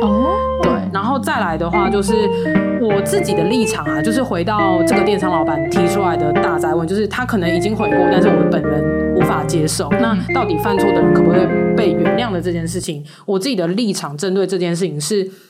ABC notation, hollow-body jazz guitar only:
X:1
M:4/4
L:1/8
Q:"Swing" 1/4=168
K:Bbmix
V:1 name="Hollow-body jazz guitar"
z3 [F,_CE] z4 | z6 [G,B,E] z | [E,=A,D]3 z4 z | z3 [A,DG] z4 |
[A,DG] z2 [A,DG] z4 | z6 [A,DG] z | z3 [E,_DGc]3 z [A,=DG] | z6 z [F,CEA]- |
[F,CEA]2 z [A,DG] z4 |]